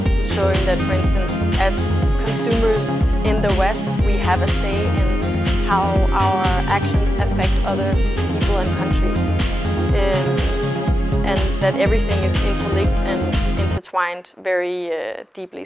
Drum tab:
HH |xxoxxxoxxxoxxxox|xxoxxxoxxxoxxxox|xxoxxxoxxxoxxxox|xxoxxxoxxxoxxxox|
CP |--x-x-------x---|--x-x-------x---|--x-x-------x---|--x-x-------x---|
BD |o---o---o---o---|o---o---o-o-o---|o---o---o---o---|o---o---o-o-o---|

HH |xxoxxxoxxxoxxxox|xxoxxxoxxxoxxxox|xxoxxxoxxxoxxxox|
CP |--x-x-------x---|--x-x-------x---|--x-x-------x---|
BD |o---o---o---o---|o---o---o-o-o---|o---o---o---o---|